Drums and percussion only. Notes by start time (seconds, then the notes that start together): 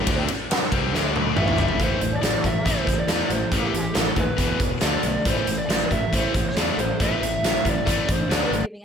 0.07 kick, ride
0.28 ride
0.51 snare, ride
0.72 kick, ride
0.95 snare
1.16 high tom
1.37 mid tom
1.48 mid tom
1.58 floor tom
1.68 floor tom
1.80 kick, closed hi-hat
2.01 closed hi-hat
2.23 snare, closed hi-hat
2.44 kick, closed hi-hat
2.66 kick, closed hi-hat
2.87 kick, closed hi-hat
3.08 snare, closed hi-hat
3.30 closed hi-hat
3.52 kick, closed hi-hat
3.74 closed hi-hat
3.95 snare, closed hi-hat
4.16 kick, closed hi-hat
4.38 kick, closed hi-hat
4.60 kick, closed hi-hat
4.81 snare, closed hi-hat
5.03 closed hi-hat
5.25 kick, closed hi-hat
5.47 closed hi-hat
5.70 snare, closed hi-hat
5.91 kick, closed hi-hat
6.13 kick, closed hi-hat
6.34 kick, closed hi-hat
6.56 snare, closed hi-hat
6.79 closed hi-hat
7.00 kick, closed hi-hat
7.23 closed hi-hat
7.44 snare, closed hi-hat
7.65 kick, closed hi-hat
7.87 kick, closed hi-hat
8.09 kick, closed hi-hat
8.31 snare, closed hi-hat
8.53 closed hi-hat